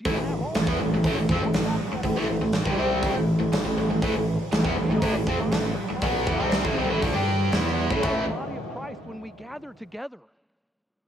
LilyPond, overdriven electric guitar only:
\new Staff \with { instrumentName = "Overdriven electric guitar" } { \clef bass \time 4/4 \key a \minor \tempo 4 = 120 <a, e>16 <a, e>8 r16 <a, e>16 <e b>16 <a, e>16 <a, e>16 <a, e>16 <a, e>16 <f c'>16 <a, e>16 <a, e>8 r8 | <a, e>16 <a, e>16 <a, e>16 <a, e>8 <g, d>16 <c g c'>8. <a, e>8 <a, e>16 <a, e>16 <a, e>16 <a, e>16 <a, e>16 | <a, e>16 <a, e>8 r16 <a, e>16 <e b>16 <a, e>16 <a, e>16 <a, e>16 <a, e>16 <f c'>16 <a, e>16 <a, e>8 r8 | <b, fis b>8 <e b>16 <c g c'>8 <a, e>16 <c g>16 <a, e>16 <d a>16 <g d' g'>8. <e b e'>8. <a, e>16 |
<a, e a>8 r2. r8 | }